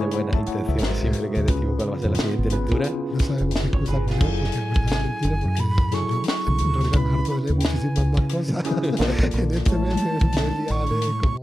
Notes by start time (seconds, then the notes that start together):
Already playing: C#3 E4 G#4
0.00 A3 E4 G#4 C#5
0.11 F#5 B5, closed hi-hat
0.33 E5 A5, kick
0.47 C#5 F#5, muted fingered electric bass stroke, closed hi-hat
0.68 C#2 B4 E5
0.79 G#1 C3 G#3 A#3 F#4 A#4 C5, closed hi-hat
0.83 snare
1.02 C2
1.13 closed hi-hat
1.35 D2, closed hi-hat
1.48 C#2 C#3 B3 C#4 F4 B4, kick, closed hi-hat
1.79 closed hi-hat
2.02 F2, closed hi-hat
2.15 muted fingered electric bass stroke, closed hi-hat
2.19 snare
2.38 G#1
2.50 C#3 C#4 F4 B4, closed hi-hat
2.68 C#3, kick, closed hi-hat
2.73 C#4 E4 G#4
2.79 F4
2.84 closed hi-hat
3.19 muted fingered electric bass stroke, kick, snare, closed hi-hat
3.38 F1, closed hi-hat
3.51 closed hi-hat
3.56 snare
3.73 G#1 C#5, kick
3.86 G1 G#4 B4, closed hi-hat
4.08 F4 G#4, snare, closed hi-hat
4.21 F#1 F#3 E4 G#4 A4 G#5, kick, crash
4.44 snare
4.52 closed hi-hat
4.74 G#1, kick, closed hi-hat
4.88 closed hi-hat
4.92 snare
5.23 F#1, closed hi-hat
5.41 closed hi-hat
5.45 F#2
5.57 B5, closed hi-hat
5.78 kick
5.92 F#3 E4 G#4 A4 C#6, snare, closed hi-hat
6.11 closed hi-hat
6.24 closed hi-hat
6.28 C#6, snare
6.48 B1
6.59 D2, closed hi-hat
6.81 snare, closed hi-hat
6.93 C#2 C#3 C#4 E4 B4 B5, kick, closed hi-hat
7.25 closed hi-hat
7.30 B5
7.47 D#2, closed hi-hat
7.58 G5, closed hi-hat
7.64 G#5, snare
7.96 C#2, closed hi-hat
8.14 C#3, kick, closed hi-hat
8.30 closed hi-hat
8.65 C#3 C#4 E4 G#4, closed hi-hat
8.84 closed hi-hat
8.97 A#1 A#3 F4 A4 D5, closed hi-hat
9.01 snare
9.19 A#1, kick
9.31 A#1, closed hi-hat
9.53 snare, closed hi-hat
9.65 A1 G#3 A3 E4 C#5 A5, kick, closed hi-hat
9.89 snare
9.97 closed hi-hat
10.20 B1, kick, closed hi-hat
10.33 closed hi-hat
10.37 snare
10.68 A1 C#6, closed hi-hat
10.87 closed hi-hat
10.91 A2
11.02 closed hi-hat
11.23 kick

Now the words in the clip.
de buenas intenciones siempre que decimos cuál va a ser la siguiente lectura. no sabemos qué excusa poner porque es verdad, es mentira, porque yo en realidad me harto de leer muchísimas más cosas. en este mes me, me he liado a leer como